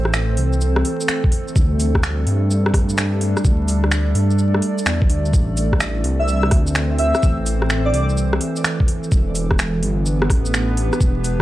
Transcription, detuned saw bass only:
0.00 0.37 A1 loud
0.37 0.84 C2 medium
1.56 2.25 D2 loud
2.27 2.73 G2 medium
2.74 3.35 G2 medium
3.45 4.14 D2 loud
4.15 4.61 G2 medium
4.86 5.08 E2 medium
5.09 5.32 D2 loud
5.33 6.03 A1 loud
6.04 6.50 C2 medium
6.52 7.13 D2 medium
7.23 7.93 A1 loud
7.94 8.40 C2 medium
9.12 9.82 E1 loud
9.83 10.29 G1 medium
10.30 10.90 A1 medium
11.01 11.42 E1 loud

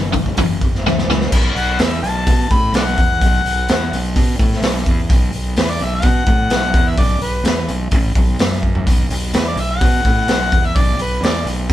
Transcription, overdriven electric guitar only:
0.00 0.12 F#2 medium
0.00 0.12 D#3 medium
0.13 0.35 F#2 medium
0.13 0.35 D#3 medium
0.39 0.81 F#2 medium
0.39 0.81 E3 medium
0.86 1.07 F#2 medium
0.86 1.07 E3 medium
1.10 1.30 F#2 medium
1.10 1.31 E3 medium

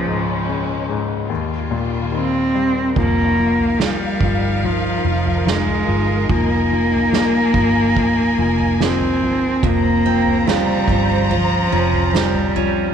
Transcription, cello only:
0.00 0.68 F3 medium
2.16 2.94 C4 medium
2.99 3.82 A#3 medium
3.81 4.67 G3 medium
4.65 5.50 F3 medium
5.48 6.31 G#3 medium
6.32 8.85 A#3 medium
8.84 9.67 C4 medium
9.65 10.51 A#3 medium
10.50 11.35 G3 medium
11.34 12.18 F3 medium
12.16 12.94 G3 medium

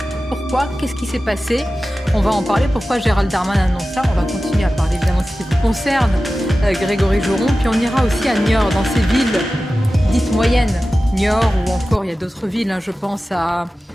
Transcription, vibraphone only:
0.00 0.80 D#5 medium
1.58 1.84 D#5 loud
1.58 1.81 F5 loud
1.83 2.29 C5 medium
1.83 2.29 D5 medium
2.32 2.55 C5 medium
2.57 2.82 D5 medium
2.81 3.27 F5 medium
3.55 3.78 G5 loud
3.79 4.30 D#5 medium
4.29 4.54 D5 medium
4.53 4.79 D#5 medium
4.78 5.24 G5 medium
5.52 5.77 F5 loud
5.76 6.27 D5 loud
6.25 6.51 C5 medium
6.50 6.75 D5 medium
6.75 7.20 F5 loud
7.48 7.74 G5 loud
7.73 8.19 D#5 loud
8.22 8.48 D5 medium
8.47 8.72 D#5 medium
8.71 9.17 G5 loud
9.94 10.40 D#5 medium
10.44 10.94 F5 loud
10.93 11.16 G5 loud
11.18 11.87 G5 loud
11.91 11.95 D#5 medium

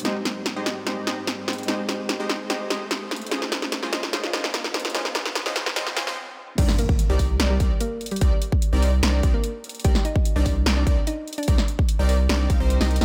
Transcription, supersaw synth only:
0.05 0.17 G#3 loud
0.05 0.17 D#4 medium
0.05 0.17 G4 medium
0.05 0.17 C5 medium
0.05 0.17 D#5 loud
0.56 0.75 G#3 loud
0.56 0.75 D#4 medium
0.56 0.75 G4 medium
0.56 0.75 C5 medium
0.56 0.75 D#5 loud
0.87 1.05 G#3 medium
0.87 1.05 D#4 medium
0.87 1.05 G4 medium
0.87 1.05 C5 medium
0.87 1.05 D#5 medium
1.07 1.19 G#3 medium
1.07 1.19 D#4 medium
1.07 1.19 G4 medium
1.07 1.19 C5 medium
1.07 1.19 D#5 loud
1.68 1.80 G#3 loud
1.68 1.80 D#4 medium
1.68 1.80 G4 medium
1.68 1.80 C5 medium
1.68 1.80 D#5 loud
2.20 2.38 G#3 loud
2.20 2.38 D#4 medium
2.20 2.38 G4 medium
2.20 2.38 C5 medium
2.20 2.38 D#5 loud
2.50 2.68 G#3 medium
2.50 2.68 D#4 medium
2.50 2.68 G4 medium
2.50 2.68 C5 medium
2.50 2.68 D#5 medium
2.71 2.82 G#3 medium
2.71 2.82 D#4 medium
2.71 2.82 G4 medium
2.71 2.82 C5 medium
2.71 2.82 D#5 loud
3.32 3.43 G#3 loud
3.32 3.43 C#4 medium
3.32 3.43 F4 medium
3.32 3.43 C5 medium
3.32 3.43 D#5 loud
3.83 4.01 G#3 loud
3.83 4.01 C#4 medium
3.83 4.01 F4 medium
3.83 4.01 C5 medium
3.83 4.01 D#5 loud
4.13 4.31 G#3 medium
4.13 4.31 C#4 medium
4.13 4.31 F4 medium
4.13 4.31 C5 medium
4.13 4.31 D#5 medium
4.34 4.45 G#3 medium
4.34 4.45 C#4 medium
4.34 4.45 F4 medium
4.34 4.45 C5 medium
4.34 4.45 D#5 loud
4.95 5.06 G#3 loud
4.95 5.06 C#4 medium
4.95 5.06 F4 medium
4.95 5.06 C5 medium
4.95 5.07 D#5 loud
5.46 5.64 G#3 loud
5.46 5.64 C#4 medium
5.46 5.64 F4 medium
5.46 5.64 C5 medium
5.46 5.64 D#5 loud
5.76 5.94 G#3 medium
5.76 5.95 C#4 medium
5.76 5.95 F4 medium
5.76 5.94 C5 medium
5.76 5.94 D#5 medium
5.97 6.06 G#3 medium
5.97 6.06 C#4 medium
5.97 6.06 F4 medium
5.97 6.06 C5 medium
5.97 6.06 G#5 loud
6.07 6.17 G#3 loud
6.07 6.17 C#4 medium
6.07 6.17 F4 medium
6.07 6.17 C5 medium
6.07 6.17 D#5 loud
6.58 6.70 C4 medium
6.58 6.70 D#4 medium
6.58 6.70 G4 medium
6.58 6.70 A#4 medium
6.58 6.70 D5 loud
7.10 7.28 C4 loud
7.10 7.28 D#4 medium
7.10 7.28 G4 medium
7.10 7.28 A#4 medium
7.10 7.28 D5 loud
7.40 7.58 C4 medium
7.40 7.58 D#4 medium
7.40 7.58 G4 medium
7.40 7.58 A#4 medium
7.40 7.58 D5 medium
7.60 7.72 C4 medium
7.60 7.72 D#4 medium
7.60 7.72 G4 medium
7.60 7.72 A#4 medium
7.60 7.72 D5 loud
8.21 8.33 C4 loud
8.21 8.33 D#4 medium
8.21 8.33 G4 medium
8.21 8.33 A#4 medium
8.21 8.33 D5 loud
8.73 8.91 C4 loud
8.73 8.91 D#4 medium
8.73 8.91 G4 medium
8.73 8.91 A#4 medium
8.73 8.91 D5 loud
9.03 9.21 C4 medium
9.03 9.21 D#4 medium
9.03 9.21 G4 medium
9.03 9.21 A#4 medium
9.03 9.21 D5 medium
9.23 9.35 C4 medium
9.23 9.35 D#4 medium
9.23 9.35 G4 medium
9.23 9.35 A#4 medium
9.23 9.35 D5 loud
9.85 9.96 C4 loud
9.85 9.96 D#4 medium
9.85 9.96 G4 medium
9.85 9.96 A#4 medium
9.85 9.96 D5 loud
10.36 10.54 C4 loud
10.36 10.54 D#4 medium
10.36 10.54 G4 medium
10.36 10.54 A#4 medium
10.36 10.54 D5 loud
10.66 10.84 C4 medium
10.66 10.84 D#4 medium
10.66 10.84 G4 medium
10.66 10.84 A#4 medium
10.66 10.84 D5 medium
10.87 10.98 C4 medium
10.87 10.98 D#4 medium
10.87 10.98 G4 medium
10.87 10.98 A#4 medium
10.87 10.98 D5 loud
11.48 11.60 C4 loud
11.48 11.60 D#4 medium
11.48 11.60 G4 medium
11.48 11.60 A#4 medium
11.48 11.60 D5 loud
11.99 12.18 C4 loud
11.99 12.18 D#4 medium
11.99 12.18 G4 medium
11.99 12.17 A#4 medium
11.99 12.18 D5 loud
12.29 12.48 C4 medium
12.29 12.48 D#4 medium
12.29 12.48 G4 medium
12.29 12.48 A#4 medium
12.29 12.48 D5 medium
12.50 12.59 C4 medium
12.50 12.59 D#4 medium
12.50 12.59 G4 medium
12.50 12.59 A#4 medium
12.50 12.59 F5 loud
12.60 12.78 C4 loud
12.60 12.78 D#4 medium
12.60 12.78 G4 medium
12.60 12.78 A#4 medium
12.60 12.78 C5 loud
12.81 12.99 C4 medium
12.81 12.99 D#4 medium
12.81 12.99 G4 medium
12.81 12.99 A#4 medium
12.81 12.99 D#5 loud
13.01 13.05 C4 medium
13.01 13.05 D#4 medium
13.01 13.05 G4 medium
13.01 13.05 A#4 medium
13.01 13.05 F5 medium

